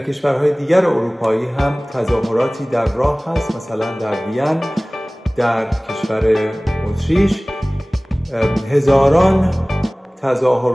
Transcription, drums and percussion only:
1.60 kick loud
1.60 closed hi-hat medium
1.78 snare soft
1.92 closed hi-hat medium
2.09 kick medium
2.09 closed hi-hat medium
2.23 snare loud
2.23 closed hi-hat medium
2.41 closed hi-hat soft
2.54 closed hi-hat medium
2.73 closed hi-hat soft
2.86 kick loud
2.86 closed hi-hat medium
3.04 kick medium
3.04 snare soft
3.19 closed hi-hat medium
3.36 kick medium
3.36 snare soft
3.36 closed hi-hat soft
3.49 snare loud
3.49 closed hi-hat medium
3.82 closed hi-hat medium
3.99 snare soft
3.99 closed hi-hat soft
4.14 closed hi-hat medium
4.32 closed hi-hat soft
4.46 closed hi-hat medium
4.63 closed hi-hat medium
4.77 snare loud
4.77 closed hi-hat medium
5.08 closed hi-hat medium
5.26 kick medium
5.26 closed hi-hat soft
5.40 closed hi-hat medium
5.58 snare soft
5.58 closed hi-hat soft
5.72 kick medium
5.72 closed hi-hat medium
5.89 snare soft
5.89 closed hi-hat medium
6.03 snare medium
6.03 closed hi-hat medium
6.21 kick medium
6.21 closed hi-hat soft
6.36 closed hi-hat medium
6.53 snare soft
6.53 closed hi-hat soft
6.67 kick loud
6.67 closed hi-hat medium
6.85 snare soft
6.99 closed hi-hat medium
7.16 kick medium
7.16 closed hi-hat soft
7.31 snare loud
7.31 closed hi-hat medium
7.62 closed hi-hat medium
7.80 closed hi-hat soft
7.93 kick medium
7.93 closed hi-hat medium
8.11 kick medium
8.11 snare soft
8.25 closed hi-hat medium
8.42 kick medium
8.42 snare soft
8.42 closed hi-hat soft
8.56 snare loud
8.56 closed hi-hat medium
8.75 closed hi-hat soft
8.89 closed hi-hat medium
9.06 snare soft
9.06 closed hi-hat soft
9.20 closed hi-hat medium
9.52 closed hi-hat medium
9.70 closed hi-hat soft
9.83 snare loud
9.83 closed hi-hat medium

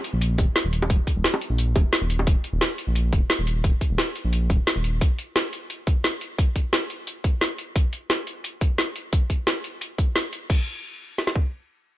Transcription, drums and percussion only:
0.04 closed hi-hat medium
0.21 closed hi-hat medium
0.38 kick loud
0.38 closed hi-hat medium
0.38 high bongo medium
0.56 snare loud
0.56 closed hi-hat medium
0.73 closed hi-hat medium
0.82 high bongo medium
0.90 kick loud
0.90 closed hi-hat medium
1.07 kick medium
1.07 closed hi-hat medium
1.24 snare loud
1.24 closed hi-hat medium
1.34 high bongo medium
1.42 closed hi-hat medium
1.58 closed hi-hat medium
1.76 kick loud
1.76 closed hi-hat medium
1.76 high bongo medium
1.93 snare loud
1.93 closed hi-hat medium
2.10 closed hi-hat medium
2.19 high bongo medium
2.27 kick loud
2.27 closed hi-hat medium
2.44 closed hi-hat medium
2.61 snare loud
2.61 closed hi-hat medium
2.78 closed hi-hat medium
2.95 closed hi-hat medium
3.13 kick loud
3.13 closed hi-hat medium
3.30 snare loud
3.30 closed hi-hat medium
3.47 closed hi-hat medium
3.64 kick loud
3.64 closed hi-hat medium
3.81 kick medium
3.81 closed hi-hat medium
3.98 snare loud
3.98 closed hi-hat medium
4.16 closed hi-hat medium
4.33 closed hi-hat medium
4.50 kick medium
4.50 closed hi-hat medium
4.67 snare loud
4.67 closed hi-hat medium
4.84 closed hi-hat medium
5.01 kick loud
5.01 closed hi-hat medium
5.19 closed hi-hat medium
5.36 snare loud
5.36 closed hi-hat medium
5.53 closed hi-hat medium
5.70 closed hi-hat medium
5.87 kick loud
5.87 closed hi-hat medium
6.04 snare loud
6.04 closed hi-hat medium
6.21 closed hi-hat medium
6.38 kick loud
6.38 closed hi-hat medium
6.56 kick medium
6.56 closed hi-hat medium
6.73 snare loud
6.73 closed hi-hat medium
6.90 closed hi-hat medium
7.07 closed hi-hat medium
7.24 kick medium
7.24 closed hi-hat medium
7.41 snare loud
7.41 closed hi-hat medium
7.58 closed hi-hat medium
7.76 kick loud
7.76 closed hi-hat medium
7.93 closed hi-hat medium
8.10 snare loud
8.10 closed hi-hat medium
8.27 closed hi-hat medium
8.44 closed hi-hat medium
8.61 kick medium
8.61 closed hi-hat medium
8.78 snare loud
8.78 closed hi-hat medium
8.96 closed hi-hat medium
9.13 kick loud
9.13 closed hi-hat medium
9.30 kick medium
9.30 closed hi-hat medium
9.47 snare loud
9.47 closed hi-hat medium
9.64 closed hi-hat medium
9.81 closed hi-hat medium
9.98 kick medium
9.98 closed hi-hat medium
10.16 snare loud
10.16 closed hi-hat medium
10.33 closed hi-hat medium
10.50 kick loud
10.50 crash medium
11.18 snare medium
11.27 snare medium
11.36 kick medium

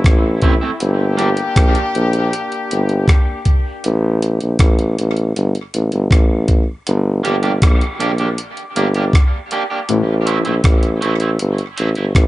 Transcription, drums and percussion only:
0.04 kick loud
0.04 cross-stick loud
0.04 closed hi-hat medium
0.42 kick medium
0.42 closed hi-hat medium
0.80 closed hi-hat loud
1.19 closed hi-hat medium
1.37 closed hi-hat soft
1.56 kick loud
1.56 cross-stick loud
1.56 closed hi-hat loud
1.75 closed hi-hat medium
1.95 closed hi-hat medium
2.13 closed hi-hat medium
2.33 closed hi-hat medium
2.52 closed hi-hat soft
2.71 closed hi-hat medium
2.89 closed hi-hat soft
3.08 kick loud
3.08 cross-stick loud
3.08 closed hi-hat medium
3.45 kick medium
3.45 closed hi-hat medium
3.84 closed hi-hat medium
4.22 closed hi-hat medium
4.41 closed hi-hat medium
4.59 kick loud
4.59 cross-stick loud
4.59 closed hi-hat loud
4.79 closed hi-hat medium
4.99 closed hi-hat medium
5.17 closed hi-hat soft
5.36 closed hi-hat medium
5.55 closed hi-hat soft
5.74 closed hi-hat medium
5.92 closed hi-hat soft
6.11 kick loud
6.11 cross-stick loud
6.11 closed hi-hat medium
6.48 kick medium
6.48 closed hi-hat medium
6.87 closed hi-hat medium
7.25 closed hi-hat medium
7.43 closed hi-hat medium
7.62 kick loud
7.62 cross-stick loud
7.62 closed hi-hat loud
7.81 closed hi-hat medium
8.00 closed hi-hat medium
8.18 closed hi-hat medium
8.38 closed hi-hat medium
8.57 closed hi-hat medium
8.76 closed hi-hat medium
8.94 closed hi-hat soft
9.13 kick loud
9.13 cross-stick loud
9.13 closed hi-hat medium
9.51 closed hi-hat medium
9.89 closed hi-hat medium
10.27 closed hi-hat medium
10.45 closed hi-hat medium
10.64 kick loud
10.64 cross-stick loud
10.64 closed hi-hat loud
10.83 closed hi-hat medium
11.02 closed hi-hat medium
11.20 closed hi-hat medium
11.39 closed hi-hat medium
11.58 closed hi-hat medium
11.78 closed hi-hat medium
11.95 closed hi-hat soft
12.15 kick loud
12.15 cross-stick loud
12.15 closed hi-hat medium

